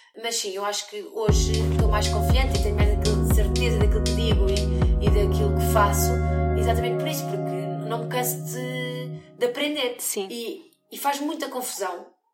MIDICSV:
0, 0, Header, 1, 6, 480
1, 0, Start_track
1, 0, Key_signature, -6, "minor"
1, 0, Tempo, 504202
1, 1226, Time_signature, 4, 2, 24, 8
1, 10859, End_track
2, 0, Start_track
2, 0, Title_t, "Analog synth pad"
2, 0, Program_c, 0, 89
2, 1226, Note_on_c, 0, 73, 76
2, 1226, Note_on_c, 0, 77, 83
2, 1227, Note_on_c, 0, 66, 82
2, 2889, Note_off_c, 0, 73, 0
2, 2890, Note_off_c, 0, 77, 0
2, 2906, Note_on_c, 0, 75, 89
2, 2907, Note_on_c, 0, 71, 71
2, 4790, Note_off_c, 0, 66, 0
2, 4807, Note_off_c, 0, 71, 0
2, 4807, Note_off_c, 0, 75, 0
2, 4826, Note_on_c, 0, 66, 84
2, 4826, Note_on_c, 0, 73, 75
2, 4826, Note_on_c, 0, 77, 91
2, 8714, Note_off_c, 0, 66, 0
2, 8714, Note_off_c, 0, 73, 0
2, 8715, Note_off_c, 0, 77, 0
2, 10859, End_track
3, 0, Start_track
3, 0, Title_t, "Ambient pad"
3, 0, Program_c, 1, 92
3, 1226, Note_on_c, 1, 61, 89
3, 1490, Note_on_c, 1, 66, 83
3, 1989, Note_on_c, 1, 75, 90
3, 2907, Note_on_c, 1, 59, 73
3, 3785, Note_off_c, 1, 61, 0
3, 4827, Note_off_c, 1, 59, 0
3, 4827, Note_off_c, 1, 66, 0
3, 4827, Note_off_c, 1, 75, 0
3, 4828, Note_on_c, 1, 61, 76
3, 4910, Note_on_c, 1, 66, 81
3, 5225, Note_on_c, 1, 75, 86
3, 8716, Note_off_c, 1, 61, 0
3, 8798, Note_off_c, 1, 66, 0
3, 9113, Note_off_c, 1, 75, 0
3, 10859, End_track
4, 0, Start_track
4, 0, Title_t, "Tine electric piano"
4, 0, Program_c, 2, 4
4, 1219, Note_on_c, 2, 51, 74
4, 1227, Note_on_c, 2, 61, 69
4, 1234, Note_on_c, 2, 66, 83
4, 2878, Note_off_c, 2, 51, 0
4, 2882, Note_off_c, 2, 61, 0
4, 2886, Note_off_c, 2, 66, 0
4, 2898, Note_on_c, 2, 51, 74
4, 2906, Note_on_c, 2, 59, 65
4, 2913, Note_on_c, 2, 66, 82
4, 4804, Note_off_c, 2, 51, 0
4, 4815, Note_on_c, 2, 51, 81
4, 4826, Note_off_c, 2, 59, 0
4, 4827, Note_off_c, 2, 66, 0
4, 4827, Note_on_c, 2, 61, 72
4, 4838, Note_on_c, 2, 66, 88
4, 8703, Note_off_c, 2, 51, 0
4, 8715, Note_off_c, 2, 61, 0
4, 8726, Note_off_c, 2, 66, 0
4, 10859, End_track
5, 0, Start_track
5, 0, Title_t, "Analog synth bass"
5, 0, Program_c, 3, 38
5, 1226, Note_on_c, 3, 39, 92
5, 2886, Note_off_c, 3, 39, 0
5, 2906, Note_on_c, 3, 37, 91
5, 4821, Note_off_c, 3, 37, 0
5, 4826, Note_on_c, 3, 39, 97
5, 6468, Note_off_c, 3, 39, 0
5, 10859, End_track
6, 0, Start_track
6, 0, Title_t, "Drums"
6, 1226, Note_on_c, 9, 36, 114
6, 1321, Note_off_c, 9, 36, 0
6, 1466, Note_on_c, 9, 46, 101
6, 1561, Note_off_c, 9, 46, 0
6, 1706, Note_on_c, 9, 36, 111
6, 1801, Note_off_c, 9, 36, 0
6, 1946, Note_on_c, 9, 46, 96
6, 2041, Note_off_c, 9, 46, 0
6, 2186, Note_on_c, 9, 36, 113
6, 2281, Note_off_c, 9, 36, 0
6, 2426, Note_on_c, 9, 36, 56
6, 2426, Note_on_c, 9, 46, 113
6, 2521, Note_off_c, 9, 36, 0
6, 2521, Note_off_c, 9, 46, 0
6, 2666, Note_on_c, 9, 36, 108
6, 2761, Note_off_c, 9, 36, 0
6, 2906, Note_on_c, 9, 46, 100
6, 3001, Note_off_c, 9, 46, 0
6, 3146, Note_on_c, 9, 36, 116
6, 3241, Note_off_c, 9, 36, 0
6, 3386, Note_on_c, 9, 46, 107
6, 3481, Note_off_c, 9, 46, 0
6, 3626, Note_on_c, 9, 36, 118
6, 3721, Note_off_c, 9, 36, 0
6, 3866, Note_on_c, 9, 46, 102
6, 3961, Note_off_c, 9, 46, 0
6, 4106, Note_on_c, 9, 36, 113
6, 4201, Note_off_c, 9, 36, 0
6, 4346, Note_on_c, 9, 46, 113
6, 4441, Note_off_c, 9, 46, 0
6, 4586, Note_on_c, 9, 36, 120
6, 4681, Note_off_c, 9, 36, 0
6, 4826, Note_on_c, 9, 36, 114
6, 4922, Note_off_c, 9, 36, 0
6, 10859, End_track
0, 0, End_of_file